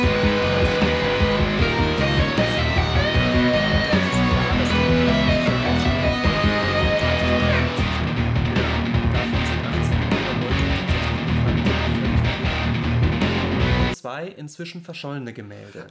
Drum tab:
CC |x---x---x---x---|x---x---x---x---|x---x---x---x---|x---x---x---x---|
SD |--------o-------|--------o-------|--------o-------|--------o-------|
BD |o-o---o-----o-o-|o-o---o-----o-o-|o-o---o-----o-o-|--o---o-----o-o-|

CC |x---x---x---x---|x---x---x---x---|x---x---x---x---|x---x---x---x---|
SD |----------------|--------o-------|--------o-------|--------o-------|
BD |o-o---o---------|o-----o-----ooo-|o-----o-----ooo-|o-----o-----ooo-|

CC |x---x---x---x---|
SD |--------o-------|
BD |o-----o-----ooo-|